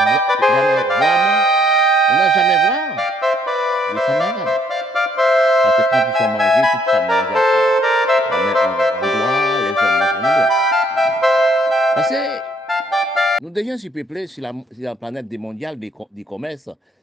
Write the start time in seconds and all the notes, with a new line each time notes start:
0.06 D#5 G5
0.29 B4 D5
0.41 G#4 C5
0.76 B4 D5
0.90 D5 F5
1.01 D#5 G5
2.98 D5 F5
3.22 C5 E5
3.47 B4 D5
3.96 C5 E5
4.20 D5 F5
4.45 C5 E5
4.70 D5 F5
4.95 D5 F5
5.18 C5 E5
5.92 E5 G5
6.14 E5 G#5
6.39 E5 G#5
6.62 G#5 B5
6.87 C5 E5
7.09 A#4 D5
7.34 A4 C5
7.82 A#4 D5
8.08 C5 E5
8.31 B4 D5
8.54 C5 E5
8.78 C5 E5
9.02 G4 D5
9.76 D5 F5
10.00 D5 G5
10.23 E5 G5
10.50 G5 B5
10.72 F5 A5
10.96 E5 G5
11.22 C5 E5
11.70 E5 G5
11.96 E5 G5
12.69 F5 A5
12.92 D5 G5
13.16 D5 F5